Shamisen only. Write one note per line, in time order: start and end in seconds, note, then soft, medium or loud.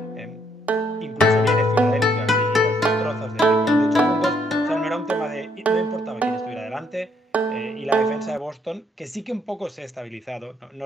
0.00 0.68 B3 medium
0.68 1.20 A3 medium
1.21 1.76 A3 medium
1.77 2.85 B3 medium
2.85 3.41 A3 medium
3.42 3.98 A3 medium
3.99 5.10 B3 medium
5.10 5.65 A3 soft
5.66 6.21 A3 medium
6.22 7.34 B3 medium
7.34 7.91 A3 medium
7.92 8.38 A3 medium